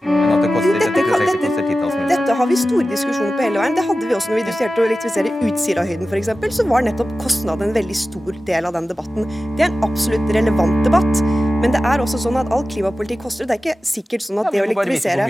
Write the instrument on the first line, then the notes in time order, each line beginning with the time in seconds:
cello
0.04 F#3 D4
0.49 E4
0.94 F#4
1.40 D4
1.89 C#4
2.38 B3
2.90 C#4
3.43 E4
3.99 E4
5.16 D4
5.76 F#2
6.38 D2
8.97 D2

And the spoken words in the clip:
Enn at det Jo, dette, dette, prosjektet dette- koster titalls milliarder. Dette har vi store diskusjoner på hele veien. Det hadde vi også når vi diskuterte å elektrifisere Utsirahøyden f.eks. Så var nettopp kostnaden en veldig stor del av den debatten. Det er en absolutt relevant debatt. Men det er også sånn at all klimapolitikk koster. Det er ikke sikkert sånn Ja, at det å elektrifisere.